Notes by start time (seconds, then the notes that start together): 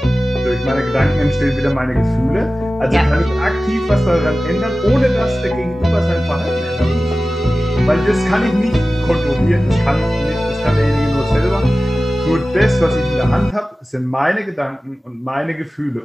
0.03 B1 B3 B4
0.35 F#4
0.67 B3 A4
0.99 F#1 F#4 B4
1.96 A1 A3
2.28 A3
2.61 A3
2.93 C#2 A3 A4
3.26 F#4
3.89 B1 B3 G#4
4.22 B3
4.54 B3
4.87 B1 B3 B4
5.19 F#4 D#5
5.51 B3 G#5
5.82 E2 E4 B4 F#5 E6
6.16 B3
6.48 F#4
6.79 D#2 B3 G#4
7.11 F#4
7.44 A1 B3
7.76 B1 B2 F#4 F#5 D#6
8.09 F#3
8.42 B3
8.73 A1 D#4 B4
9.06 B3
9.38 G#1 F#3
9.69 A1 A3 B4 C#5 A5 E6
10.02 E4
10.34 A3
10.66 G#1 E4 A4
10.98 A3
11.30 A1 E4
11.62 B1 B3 G#4 B4 G#5
11.96 B3
12.28 B3
12.58 B1 B3 B4 F#5 D#6
12.91 F#4
13.23 A1 B3